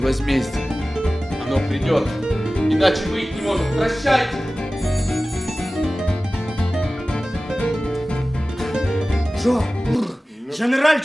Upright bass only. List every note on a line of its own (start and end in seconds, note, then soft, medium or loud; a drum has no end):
0.03 0.27 G1 medium
0.28 0.53 A1 medium
0.53 0.78 A#1 medium
0.79 1.03 D2 medium
1.04 1.29 D#2 medium
1.30 1.54 F2 medium
1.55 1.79 G2 medium
1.80 1.93 C3 medium
1.95 muted upright bass stroke soft
2.05 2.29 A#2 medium
2.30 2.54 A2 medium
2.55 2.79 G2 medium
2.80 2.94 F2 medium
2.94 muted upright bass stroke soft
3.05 3.30 D#2 medium
3.30 3.55 D2 medium
3.56 3.80 C2 medium
3.81 4.05 G1 medium
4.05 4.30 A#1 medium
4.31 4.55 A1 medium
4.56 4.81 G1 loud
4.81 5.05 F#1 medium
5.06 5.31 A#1 medium
5.32 5.56 D#2 medium
5.57 5.82 F#2 medium
5.82 6.07 F2 medium
6.07 6.32 G2 medium
6.33 6.57 A2 medium
6.58 6.82 F2 medium
6.83 6.96 A#2 medium
6.98 muted upright bass stroke soft
7.08 7.32 A2 medium
7.33 7.46 F2 medium
7.47 muted upright bass stroke soft
7.58 7.82 A1 loud
7.83 8.08 A#1 medium
8.08 8.32 C2 medium
8.33 8.58 D2 medium
8.58 8.82 F2 medium
8.83 9.08 G2 medium
9.08 9.33 D2 medium
9.34 9.58 F2 medium
9.59 9.83 G2 medium
9.84 9.95 C3 medium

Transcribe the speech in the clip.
возмездие. Оно придет. Иначе быть не может. Прощайте. Жо, генераль